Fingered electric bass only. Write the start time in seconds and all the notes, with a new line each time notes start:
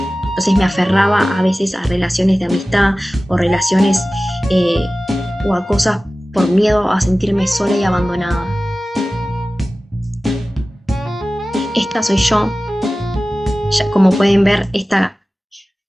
Already playing: D#2
0.56 D#3
0.89 G2
1.70 muted fingered electric bass stroke
1.85 A#1
2.66 A#1
2.98 D2
3.14 muted fingered electric bass stroke
3.31 G#1
3.79 muted fingered electric bass stroke
3.96 A#1
4.12 A#1
4.76 A#1
5.09 A#1
5.73 A#2
6.05 D2
6.87 muted fingered electric bass stroke
7.02 A#1
7.83 A#1
8.15 D2
8.31 muted fingered electric bass stroke
8.47 G#1
8.95 muted fingered electric bass stroke
9.11 A#1
9.28 A#1
9.92 A#1
10.24 A#1
10.89 A#2
11.21 D2
12.02 muted fingered electric bass stroke
12.18 A#1
13.00 A#1
13.31 D2
13.47 muted fingered electric bass stroke
13.63 G#1
14.11 muted fingered electric bass stroke
14.28 A#1
14.44 A#1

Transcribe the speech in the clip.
Entonces me aferraba a veces a relaciones de amistad o relaciones eh, o a cosas por miedo a sentirme sola y abandonada. Esta soy yo. como pueden ver, esta,